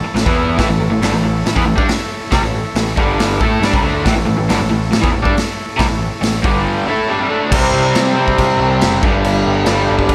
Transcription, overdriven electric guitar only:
0.05 muted overdriven electric guitar stroke medium
0.15 0.25 A2 medium
0.15 0.25 E3 medium
0.26 0.57 E3 medium
0.26 0.58 B3 medium
0.26 0.59 E4 medium
0.57 0.68 A2 medium
0.57 0.68 E3 loud
0.69 0.79 A2 medium
0.69 0.79 E3 medium
0.80 0.89 A2 medium
0.80 0.89 E3 medium
0.90 1.02 A2 medium
0.90 1.01 E3 medium
1.02 1.12 G2 medium
1.02 1.13 D3 loud
1.14 1.22 A2 medium
1.14 1.23 E3 medium
1.23 1.41 A2 medium
1.23 1.41 E3 medium
1.45 1.55 A2 medium
1.45 1.54 E3 medium
1.55 1.65 E3 medium
1.55 1.65 B3 loud
1.65 1.77 A2 medium
1.65 1.75 E3 medium
1.76 1.87 G3 medium
1.76 1.88 D4 loud
2.31 2.42 C3 medium
2.31 2.43 G3 medium
2.43 2.60 A2 medium
2.43 2.60 E3 medium
2.76 2.93 A2 medium
2.76 2.93 E3 medium
2.96 3.39 G2 medium
2.96 3.40 D3 loud
2.96 3.41 G3 loud
3.41 3.62 A3 medium
3.41 3.62 E4 medium
3.41 3.63 A4 loud
3.62 3.72 G3 medium
3.62 3.73 D4 medium
3.73 3.82 C3 loud
3.73 3.84 G3 medium
3.83 4.04 D3 loud
3.83 4.05 A3 medium
3.83 4.06 D4 loud
4.04 4.13 A2 loud
4.04 4.15 E3 medium
4.15 4.24 A2 medium
4.15 4.25 E3 medium
4.26 4.36 A2 medium
4.26 4.36 E3 medium
4.37 4.49 A2 medium
4.37 4.48 E3 medium
4.48 4.59 G2 medium
4.48 4.59 D3 loud
4.59 4.68 A2 medium
4.59 4.69 E3 medium
4.70 4.88 A2 medium
4.70 4.88 E3 medium
4.91 5.01 A2 medium
4.91 5.00 E3 medium
5.01 5.11 E3 medium
5.01 5.12 B3 loud
5.11 5.24 A2 medium
5.11 5.22 E3 medium
5.22 5.34 G3 medium
5.22 5.34 D4 medium
5.77 5.87 C3 medium
5.77 5.87 G3 loud
5.88 6.06 A2 medium
5.88 6.06 E3 medium
6.21 6.39 A2 medium
6.21 6.39 E3 medium
6.42 6.86 G2 loud
6.42 6.87 D3 loud
6.42 6.87 G3 loud
6.87 7.08 A3 medium
6.87 7.09 E4 loud
6.87 7.10 A4 medium
7.08 7.18 G3 medium
7.08 7.20 D4 loud
7.18 7.28 C3 medium
7.18 7.29 G3 medium
7.28 7.50 D3 medium
7.28 7.51 A3 loud
7.28 7.52 D4 loud
7.50 8.15 C3 medium
7.50 8.18 G3 loud
7.56 8.13 C4 loud
8.14 9.02 G3 medium
8.14 9.00 C4 loud
8.20 9.03 C3 medium
9.02 9.64 G2 loud
9.02 9.67 D3 loud
9.07 9.68 G3 loud
9.65 10.15 G2 medium
9.65 10.15 D3 medium
9.71 10.15 G3 loud

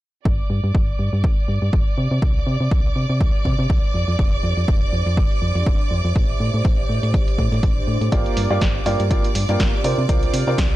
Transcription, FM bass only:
0.25 0.44 G1 loud
0.50 0.60 G2 loud
0.64 0.72 G2 medium
0.75 0.94 G1 medium
0.99 1.09 G2 medium
1.13 1.25 G2 medium
1.24 1.34 G1 medium
1.48 1.59 G2 medium
1.62 1.70 G2 medium
1.73 1.83 G1 medium
1.98 2.08 C3 medium
2.11 2.19 C3 loud
2.22 2.41 C2 medium
2.47 2.57 C3 loud
2.61 2.69 C3 medium
2.71 2.90 C2 medium
2.96 3.06 C3 medium
3.10 3.22 C3 medium
3.21 3.31 C2 medium
3.45 3.55 C3 medium
3.59 3.67 C3 medium
3.70 3.80 C2 medium
3.94 4.05 F2 medium
4.08 4.16 F2 medium
4.19 4.38 F1 medium
4.43 4.54 F2 loud
4.57 4.65 F2 medium
4.68 4.87 F1 medium
4.93 5.03 F2 medium
5.06 5.19 F2 medium
5.17 5.28 F1 medium
5.42 5.52 F2 medium
5.55 5.64 F2 medium
5.67 5.77 F1 medium
5.91 6.01 F2 medium
6.05 6.13 F2 loud
6.16 6.35 A1 medium
6.40 6.50 A2 loud
6.54 6.62 A2 medium
6.65 6.84 A1 medium
6.89 7.00 A2 medium
7.03 7.15 A2 medium
7.14 7.24 A1 medium
7.38 7.49 A2 medium
7.52 7.60 A2 loud
7.63 7.82 A1 medium
7.87 7.98 A2 medium
8.01 8.09 A2 medium
8.12 8.31 G1 loud
8.37 8.47 G2 loud
8.51 8.59 G2 medium
8.61 8.81 G1 medium
8.86 8.96 G2 medium
9.00 9.12 G2 medium
9.11 9.21 G1 medium
9.35 9.45 G2 medium
9.49 9.57 G2 medium
9.60 9.70 G1 medium
9.84 9.95 C3 medium
9.98 10.06 C3 loud
10.09 10.28 C2 loud
10.34 10.44 C3 loud
10.47 10.55 C3 medium
10.58 10.76 C2 medium

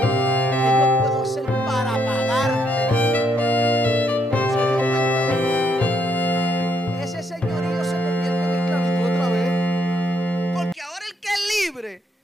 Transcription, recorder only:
0.04 0.51 G4 medium
0.53 0.95 G4 medium
1.01 1.26 A4 medium
1.24 1.47 G4 medium
1.47 1.92 C5 medium
1.95 2.41 C5 medium
2.42 2.92 C5 medium
2.91 3.38 A#4 medium
3.39 3.88 A#4 medium
3.87 4.36 A4 medium
4.34 4.81 G4 medium
4.82 5.30 G4 medium
5.31 5.83 G4 medium
5.82 7.15 A4 medium
5.82 5.87 A#4 medium
7.43 10.72 A4 medium

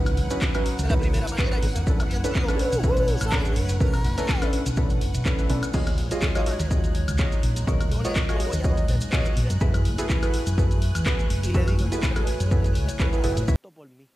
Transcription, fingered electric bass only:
0.00 0.19 C#2 loud
0.17 0.28 G#1 medium
0.79 1.11 C#2 medium
1.14 1.25 G#1 medium
1.63 1.73 G#1 medium
1.76 1.85 E2 loud
1.87 2.11 B1 loud
2.11 2.22 F#1 medium
2.72 3.17 B1 medium
3.21 3.30 A1 loud
3.56 3.76 F#1 medium
3.80 4.06 B1 loud
4.05 4.15 F#1 medium
4.66 4.98 B1 medium
5.01 5.12 F#1 medium
5.15 5.24 B1 loud
5.50 5.61 B1 loud
5.74 5.98 D#2 loud
5.98 6.09 A#1 medium
6.60 7.04 D#2 medium
7.08 7.17 C#2 loud
7.43 7.64 A#1 medium
7.67 7.92 D#2 loud
7.92 8.03 A#1 medium
8.53 8.85 D#2 medium
8.88 8.99 A#1 medium
9.37 9.48 A#1 medium
9.50 9.59 F#2 loud
9.61 9.87 F#2 loud
9.85 9.96 F#1 medium
10.47 10.91 F#2 medium
10.95 11.04 E2 loud
11.30 11.51 F#1 medium
11.55 11.80 F#2 loud
11.79 11.90 F#1 medium
12.40 12.72 F#2 medium
12.75 12.86 C#2 medium
13.24 13.35 F#1 medium
13.37 13.46 A2 loud
13.48 13.56 C#2 loud

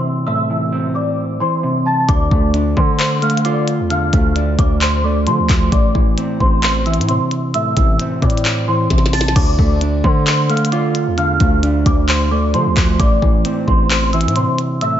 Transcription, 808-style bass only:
2.09 2.30 D2 loud
2.31 2.75 D2 loud
2.77 3.81 D3 loud
3.80 4.11 E2 loud
4.13 4.57 D2 loud
4.59 5.28 D2 loud
5.27 5.40 D3 loud
5.39 5.49 D2 loud
5.49 5.71 D2 loud
5.72 5.94 A1 loud
5.95 6.17 A1 loud
6.40 6.99 A1 loud
6.98 7.20 A2 loud
7.77 7.99 A1 loud
8.22 8.88 A2 loud
8.90 9.27 A1 loud
9.25 9.35 A#1 loud
9.36 9.58 D2 loud
9.59 10.02 D2 loud
10.04 11.09 D3 loud
11.07 11.39 E2 loud
11.40 11.84 D2 loud
11.86 12.56 D2 loud
12.54 12.68 D3 loud
12.66 12.76 D2 loud
12.77 12.99 D2 loud
13.00 13.21 A1 loud
13.22 13.44 A1 loud
13.68 14.27 A1 loud
14.25 14.47 A2 loud

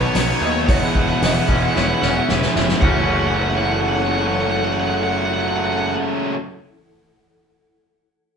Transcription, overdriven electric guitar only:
0.05 0.12 C#5 medium
0.14 0.19 C#5 loud
0.19 0.27 C#5 medium
0.28 0.35 C#5 medium
0.35 0.42 C#5 medium
0.42 0.50 C#5 medium
0.50 0.58 C#5 medium
0.59 0.66 C#5 medium
0.66 0.74 C#5 medium
0.66 0.77 F#5 loud
0.77 0.85 F#5 medium
0.85 0.91 F#5 loud
0.91 0.99 F#5 medium
0.99 1.07 F#5 loud
1.08 1.15 F#5 medium
1.16 1.23 F#5 loud
1.24 1.31 F#5 medium
1.32 1.39 F#5 loud
1.39 1.46 F#5 medium
1.47 1.54 F#5 loud
1.55 1.62 F#5 medium
1.62 1.70 F#5 loud
1.70 1.78 F#5 medium
1.78 1.85 F#5 loud
1.86 1.93 F#5 medium
1.94 2.01 F#5 medium
2.02 2.08 F#5 medium
2.08 2.16 F#5 medium
2.17 2.25 F#5 medium
2.81 2.89 F#5 medium
2.89 2.97 F#5 medium
2.97 3.03 F#5 medium
3.04 3.11 F#5 medium
3.12 3.19 F#5 medium
3.19 3.27 F#5 medium
3.27 3.34 F#5 medium
3.35 3.42 F#5 medium
3.42 3.49 F#5 medium
3.50 3.57 F#5 medium
3.58 3.65 F#5 medium
3.65 3.72 F#5 medium
3.72 3.80 F#5 medium
3.81 3.88 F#5 medium
3.89 3.95 F#5 medium
3.96 4.03 F#5 medium
4.03 4.11 F#5 medium
4.11 4.18 F#5 medium
4.19 4.26 F#5 medium
4.26 4.33 F#5 medium
4.34 4.40 F#5 medium
4.41 4.49 F#5 medium
4.50 4.56 F#5 medium
4.56 4.64 F#5 medium
4.65 4.72 F#5 medium
4.72 4.79 F#5 medium
4.80 4.87 F#5 medium
4.88 4.94 F#5 medium
4.94 5.02 F#5 medium
5.03 5.09 F#5 medium
5.10 5.17 F#5 medium
5.18 5.25 F#5 medium
5.26 5.33 F#5 medium
5.33 5.40 F#5 medium
5.40 5.48 F#5 medium
5.48 5.56 F#5 medium
5.56 5.64 F#5 medium
5.64 5.72 F#5 medium
5.72 5.77 F#5 medium
5.78 5.85 F#5 medium
5.87 5.94 F#5 medium

